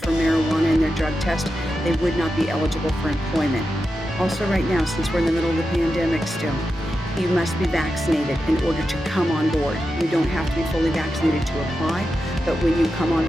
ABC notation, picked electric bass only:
X:1
M:4/4
L:1/8
Q:1/4=126
K:Glyd
V:1 name="Picked electric bass" clef=bass
G,,, G,,, G,,, G,,, G,,, G,,, B,,, D,, | B,,, G,,, G,, G,,, E,,, G,,, G,,, G,,, | A,,, A,,, A,,, A,,, A,,, A,,, C,, E,, | D,, A,,, A,, A,,, G,,, A,,, A,,, E,, |
D,, D,, D,, D,, D,, D,, F,, A,, | G,, D,, D, D,, B,,, D,, D,, =F,,, | =F,,, F,,, F,,, F,,, F,,, F,,, A,,, =C,, |]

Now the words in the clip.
for marijuana in their drug test, they would not be eligible for employment. Also, right now, since we're in the middle of the pandemic still, you must be vaccinated in order to come on board. You don't have to be fully vaccinated to apply, but when you come on